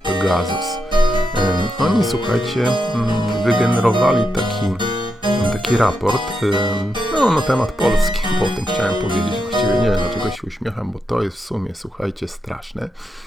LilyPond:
<<
  \new Staff \with { instrumentName = "Harpsichord" } { \time 4/4 \key gis \minor \tempo 4 = 70 ais''8 g''8 dis''8 fis''4. gis''4 | dis''16 eis''16 dis''8 eis''8 fis''8 gis''16 eis''16 fis''8 gis''16 ais''16 b''8 | d'''16 fis''16 gis''8 ais''16 b''16 ais''16 gis''16 fis''8 eis''8 dis''4 | }
  \new Staff \with { instrumentName = "Harpsichord" } { \clef bass \time 4/4 \key gis \minor << { g'16 b16 cis'8 dis'16 e'16 dis'16 cis'16 b8 ais8 gis4 | fis4 b8 ais8 gis8 ais8 b8 gis8 | ais4 gis8 fis8 eis16 fis16 gis16 ais16 b8 cis'16 b16 | } \\ { dis4 b,8 ais,8 gis,16 ais,16 b,16 cis16 dis8 e16 dis16 | fis,8 ais,8 gis,8 ais,8 b,8 cis8 dis8 cis8 | d8 dis8 eis8 d8 dis8 cis8 b,8 ais,8 | } >> }
>>